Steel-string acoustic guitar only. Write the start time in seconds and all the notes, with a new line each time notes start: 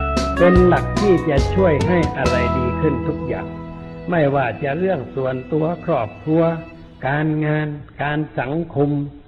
Already playing: F#3 A3 C#4 F#4
0.15 F#3 A3 C#4 F#4
0.35 F#3 A3 C#4 F#4
0.53 B2 F#3 B3 D#4 F#4
0.73 B3 D#4 F#4
0.94 F#3 B3 D#4 F#4
1.16 B3 D#4 F#4
1.80 F#3 B3 D#4 F#4
2.02 B3 D#4 F#4
2.23 E2 B2 E3
2.28 G#3 B3 E4